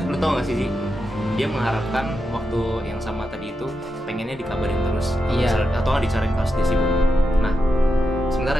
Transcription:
<<
  \new Staff \with { instrumentName = "Pipe organ" } { \time 3/4 \key d \minor \tempo 4 = 84 <f' a' d''>4~ <f' a' d''>16 bes'16 c''8 <g' a' cis''>8. e''16 | <f' a' d''>4. <d' f' a'>4~ <d' f' a'>16 bes'16 | \key f \major <f' a' c''>8. d''16 <f' a' c''>8. d''16 e''8. d''16 | <f' a' c''>8. bes'16 <c' f' a'>8 <c' g'>4~ <c' g'>16 a'16 | }
  \new Staff \with { instrumentName = "Pipe organ" } { \clef bass \time 3/4 \key d \minor << { f,16 a16 f16 d16 g,16 bes16 g16 e16 a,16 e'16 a16 g16 | d,16 a16 f16 d16 a,16 a16 f16 d8 a16 f16 d16 | \key f \major <f, c f a>2. | <a, f c'>2. | } \\ { f,,4 g,,4 a,,4 | d,,4. r4. | <f,, c,>2. | a,,2. | } >> }
>>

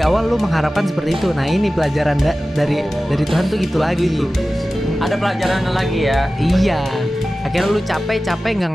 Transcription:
<<
  \new Staff \with { instrumentName = "Clean electric guitar" } { \time 12/8 \key d \minor \tempo 4. = 56 d''4 d''8 g''8 a''4 d''2 r4 | cis''8 a'8 g''8 cis''8 a'8 g''8 cis''8 a'8 g''8 cis''8 a'8 f'8 | }
  \new Staff \with { instrumentName = "Tonewheel organ" } { \time 12/8 \key d \minor <a f' d''>1. | <bes g' cis''>1. | }
  \new Staff \with { instrumentName = "Fingered electric bass" } { \clef bass \time 12/8 \key d \minor d,4 d8 d,4. d,8 r8 d,8 d,4. | a,,4 a,8 a,,4. a,,8 r8 a,,8 a,,4. | }
  \new DrumStaff \with { instrumentName = "Drums" } \drummode { \time 12/8 <bd cymr>8 cymr8 cymr8 <cymr sn>8 cymr8 cymr8 <bd cymr>8 cymr8 cymr8 <cymr sn>8 cymr8 cymr8 | <bd cymr>8 cymr8 cymr8 <cymr sn>8 cymr8 <bd cymr>8 <bd cymr>8 cymr8 cymr8 <cymr sn>8 cymr8 cymr8 | }
>>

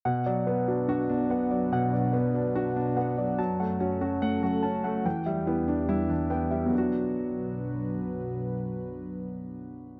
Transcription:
<<
  \new Staff \with { instrumentName = "Synth keys" } { \time 4/4 \key b \minor \tempo 4 = 144 fis''8 d''8 b'8 fis'8 d'8 b8 fis''8 d''8 | fis''8 d''8 b'8 fis'8 d'8 b8 fis''8 d''8 | a''8 fis''8 fis'8 cis'8 a8 fis8 a''8 fis''8 | g''8 e''8 e'8 d'8 g8 e8 g''8 e''8 |
<b d' fis'>1~ | <b d' fis'>1 | }
  \new Staff \with { instrumentName = "Grand piano" } { \time 4/4 \key b \minor b,8 fis8 b8 d'8 fis'8 d'8 b8 fis8 | b,8 fis8 b8 d'8 fis'8 d'8 b8 fis8 | fis8 a8 cis'8 fis'8 fis''8 fis'8 cis'8 a8 | e8 g8 b8 d'8 e'8 d'8 b8 g8 |
<fis b d' fis'>1~ | <fis b d' fis'>1 | }
  \new Staff \with { instrumentName = "Analog synth pad" } { \time 4/4 \key b \minor <b, fis d' b'>1~ | <b, fis d' b'>1 | <fis, fis cis' a'>1 | <e, e d' g'>1 |
<b, fis d' b'>1~ | <b, fis d' b'>1 | }
>>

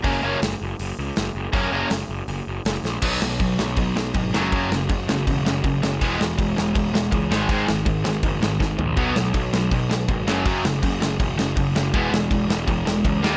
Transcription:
<<
  \new Staff \with { instrumentName = "Overdriven electric guitar" } { \clef bass \time 4/4 \key fis \mixolydian \tempo 4 = 162 <fis, cis fis ais cis'>8 <fis, cis fis ais cis'>8 r2. | <fis, cis fis ais cis'>8 <fis, cis fis ais cis'>8 r2. | <b, fis b>8 <b, fis>8 <b, fis>8 <b, fis>8 <b, fis>8 <b, fis>8 <b, fis>8 <fis, cis fis>8 | <fis, cis fis>8 <fis, cis>8 <fis, cis>8 <fis, cis>8 <fis, cis>8 <fis, cis>8 <fis, cis>8 <fis, cis>8 |
<e gis b>8 <e gis>8 <e gis>8 <e gis>8 <e gis>8 <e gis>8 <e gis>8 <gis, dis gis>8 | <gis, dis gis>8 <gis, dis>8 <gis, dis>8 <gis, dis>8 <gis, dis>8 <gis, dis>8 <gis, dis>8 <gis, dis>8 | <b, fis b>8 <b, fis>8 <b, fis>8 <b, fis>8 <b, fis>8 <b, fis>8 <b, fis>8 <fis, cis fis>8 | <fis, cis fis>8 <fis, cis>8 <fis, cis>8 <fis, cis>8 <fis, cis>8 <fis, cis>8 <fis, cis>8 <fis, cis>8 |
<e gis b>8 <e gis>8 <e gis>8 <e gis>8 <e gis>8 <e gis>8 <e gis>8 <dis g ais>8 | }
  \new Staff \with { instrumentName = "Overdriven electric guitar" } { \clef bass \time 4/4 \key fis \mixolydian <fis, cis fis ais cis'>8 <fis, cis fis ais cis'>8 r2. | <fis, cis fis ais cis'>8 <fis, cis fis ais cis'>8 r2. | <b, fis b>8 <b, fis>8 <b, fis>8 <b, fis>8 <b, fis>8 <b, fis>8 <b, fis>8 <fis, cis fis>8 | <fis, cis fis>8 <fis, cis>8 <fis, cis>8 <fis, cis>8 <fis, cis>8 <fis, cis>8 <fis, cis>8 <fis, cis>8 |
<e gis b>8 <e gis>8 <e gis>8 <e gis>8 <e gis>8 <e gis>8 <e gis>8 <gis, dis gis>8 | <gis, dis gis>8 <gis, dis>8 <gis, dis>8 <gis, dis>8 <gis, dis>8 <gis, dis>8 <gis, dis>8 <gis, dis>8 | <b, fis b>8 <b, fis>8 <b, fis>8 <b, fis>8 <b, fis>8 <b, fis>8 <b, fis>8 <fis, cis fis>8 | <fis, cis fis>8 <fis, cis>8 <fis, cis>8 <fis, cis>8 <fis, cis>8 <fis, cis>8 <fis, cis>8 <fis, cis>8 |
<e gis b>8 <e gis>8 <e gis>8 <e gis>8 <e gis>8 <e gis>8 <e gis>8 <dis g ais>8 | }
  \new Staff \with { instrumentName = "Picked electric bass" } { \clef bass \time 4/4 \key fis \mixolydian fis,,8 fis,,8 fis,,8 fis,,8 fis,,8 cis,8 fis,,8 fis,,8 | fis,,8 fis,,8 fis,,8 fis,,8 fis,,8 fis,,8 fis,,8 ais,,8 | b,,8 b,,8 b,,8 b,,8 b,,4 gis,,8 fis,,8 | fis,8 fis,,8 fis,,8 fis,,8 e,,8 fis,,8 fis,,8 fis,,8 |
e,,8 e,,8 e,,8 e,,8 e,,4 cis,8 gis,,8 | gis,8 gis,,8 gis,,8 gis,,8 fis,,8 gis,,8 gis,,8 ais,,8 | b,,8 b,,8 b,,8 b,,8 b,,4 gis,,8 fis,,8 | fis,8 fis,,8 fis,,8 fis,,8 e,,8 fis,,8 fis,,8 fis,,8 |
e,,8 e,,8 e,,8 e,,8 e,,4 cis,8 dis,8 | }
  \new DrumStaff \with { instrumentName = "Drums" } \drummode { \time 4/4 <hho bd>4 <hho sn>4 hho4 <hho sn>4 | <hho bd>4 <hho sn>4 hho4 <hho sn>8 sn8 | <cymc bd>8 sn8 <cymc bd>8 sn8 <cymc bd>8 sn8 <cymc bd>8 sn8 | <cymc bd>8 sn8 <cymc bd>8 sn8 <cymc bd>8 sn8 <cymc bd>8 sn8 |
<cymc bd>8 sn8 <cymc bd>8 sn8 <cymc bd>8 sn8 <cymc bd>8 sn8 | <cymc bd>8 sn8 <cymc bd>8 sn8 <cymc bd>8 sn8 <bd sn>8 tomfh8 | <cymc bd>8 sn8 <cymc bd>8 sn8 <cymc bd>8 sn8 <cymc bd>8 sn8 | <cymc bd>8 sn8 <cymc bd>8 sn8 <cymc bd>8 sn8 <cymc bd>8 sn8 |
<cymc bd>8 sn8 <cymc bd>8 sn8 <cymc bd>8 sn8 <cymc bd>8 sn8 | }
>>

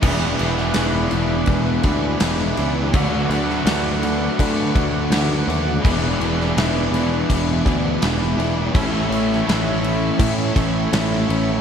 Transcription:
<<
  \new Staff \with { instrumentName = "Accordion" } { \time 4/4 \key e \mixolydian \tempo 4 = 83 << { <b' d'''>1 | <b' d'''>1~ | <b' d'''>1 | <cis'' e'''>1 | } \\ { e''1 | fis''1 | e''1~ | e''1 | } >> }
  \new Staff \with { instrumentName = "Overdriven electric guitar" } { \time 4/4 \key e \mixolydian <e b d' gis'>8 <b d' gis'>8 <e b d' gis'>4. <b d' gis'>8 <e b d' gis'>8 <b d' gis'>8 | <d fis a d' fis'>8 <a d' fis'>8 <fis a d' fis'>4. <a d' fis'>8 <fis a d' fis'>8 <a d' fis'>8 | <e b d' gis'>8 <b d' gis'>8 <e b d' gis'>4. <b d' gis'>8 <e b d' gis'>8 <b d' gis'>8 | <a, e a cis' e' a'>8 <a cis' e' a'>8 <a cis' e' a'>4. <a cis' e' a'>8 <a cis' e' a'>8 <a cis' e' a'>8 | }
  \new Staff \with { instrumentName = "Overdriven electric guitar" } { \time 4/4 \key e \mixolydian <e b d' gis'>1 | <d fis a d' fis'>1 | <e b d' gis'>1 | <a, e a cis' e' a'>1 | }
  \new Staff \with { instrumentName = "Overdriven electric guitar" } { \time 4/4 \key e \mixolydian <e, b, e gis d' e'>8 <e gis d' e'>8 <e gis d' e'>8 <e gis d' e'>8 <e, b, e gis d' e'>8 <e gis d' e'>8 <e gis d' e'>8 <e gis d' e'>8 | <d a d' fis'>8 <a d' fis'>8 <d a d' fis'>8 <a d' fis'>8 <d a d' fis'>8 <a d' fis'>8 <d a d' fis'>8 <a d' fis'>8 | <e, b, e gis d' e'>8 <e gis d' e'>8 <e gis d' e'>8 <e gis d' e'>8 <e, b, e gis d' e'>8 <e gis d' e'>8 <e gis d' e'>8 <e gis d' e'>8 | <a, e a cis' e'>8 <a cis' e'>8 <e a cis' e'>8 <a cis' e'>8 <a, e a cis' e'>8 <a cis' e'>8 <e a cis' e'>8 <a cis' e'>8 | }
  \new Staff \with { instrumentName = "Picked electric bass" } { \clef bass \time 4/4 \key e \mixolydian e,,8 e,,8 e,,8 e,,8 e,,8 d,8 e,,8 cis,8 | d,8 d,8 d,4 d8 d,8 d,8 dis,8 | e,,8 e,,8 e,,8 e,,8 e,,8 d,8 e,,8 e,,8 | a,,8 a,,8 a,,4 a,8 a,,8 a,,8 a,,8 | }
  \new DrumStaff \with { instrumentName = "Drums" } \drummode { \time 4/4 <cymc bd>8 cymc16 sn16 <cymc sn>8 cymc8 <cymc bd>8 <cymc bd>8 <cymc sn>16 sn16 cymc8 | <cymc bd>8 cymc16 sn16 <cymc sn>8 cymc8 <cymc bd>8 <cymc bd>8 <cymc sn>16 sn16 cymc8 | <cymc bd>8 cymc16 sn16 <cymc sn>8 cymc8 <cymc bd>8 <cymc bd>8 <cymc sn>16 sn16 cymc8 | <cymc bd>8 cymc16 sn16 <cymc sn>8 cymc8 <cymc bd>8 <cymc bd>8 <cymc sn>16 sn16 cymc8 | }
>>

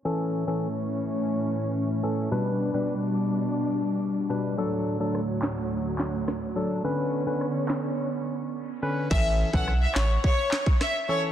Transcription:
<<
  \new Staff \with { instrumentName = "Violin section" } { \time 4/4 \key a \mixolydian \tempo 4 = 106 r1 | r1 | r1 | r1 |
e''16 r8 fis''16 r16 e''16 cis''16 r16 cis''8. r16 e''16 r16 cis''16 r16 | }
  \new Staff \with { instrumentName = "Synth stab" } { \time 4/4 \key a \mixolydian <e cis' a'>8. <e cis' a'>16 r2 r8 <e cis' a'>8 | <b, g d' b'>8. <b, g d' b'>16 r2 r8 <b, g d' b'>8 | <fis d' a'>8. <fis d' a'>16 r2 r8 <fis d' a'>8 | <d cis' b'>8. <d cis' b'>16 r2 r8 <d cis' b'>8 |
<e cis' a'>8. <e cis' a'>16 r2 r8 <e cis' a'>8 | }
  \new Staff \with { instrumentName = "String section" } { \clef bass \time 4/4 \key a \mixolydian <a, e cis'>1 | <b, g d'>1 | <d, a, fis>1 | <d b cis'>1 |
r1 | }
  \new Staff \with { instrumentName = "Analog synth bass" } { \clef bass \time 4/4 \key a \mixolydian r1 | r1 | r1 | r1 |
a,,8. b,,8. a,,8 r2 | }
  \new DrumStaff \with { instrumentName = "Drums" } \drummode { \time 4/4 r4 r4 r4 r4 | r4 r4 r4 r4 | r4 ss8 <hc sn>8 r8 <hc sn>8 <ss sn>4 | r4 ss8 <hc sn>8 r4 r4 |
<cymc bd>8. bd16 ss8 <hc sn>8 bd8 <hc sn>16 bd16 <ss sn>4 | }
>>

